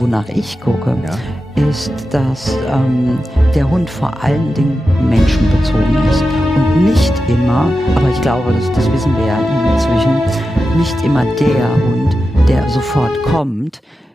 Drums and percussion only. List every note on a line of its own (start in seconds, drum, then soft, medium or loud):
1.56 taiko medium
2.47 taiko soft
3.36 taiko medium
4.26 taiko mid medium
4.56 taiko mid medium
4.87 taiko low medium
5.16 concert bass drum medium
5.16 taiko medium
5.16 crash medium
5.47 taiko low medium
6.07 taiko medium
6.67 taiko low soft
6.97 taiko medium
7.27 taiko low medium
7.87 taiko medium
8.47 taiko low soft
8.77 taiko medium
9.07 taiko low soft
9.67 taiko medium
10.26 taiko low soft
10.57 taiko medium
10.87 taiko low soft
11.47 taiko high medium
11.77 taiko mid medium
12.06 taiko low medium
12.36 taiko medium
13.26 taiko medium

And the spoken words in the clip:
wonach ich gucke, ja. ist, dass ähm, der Hund vor allen Dingen menschenbezogen ist und nicht immer, aber ich glaube, das, das wissen wir ja inzwischen, nicht immer der Hund, der sofort kommt,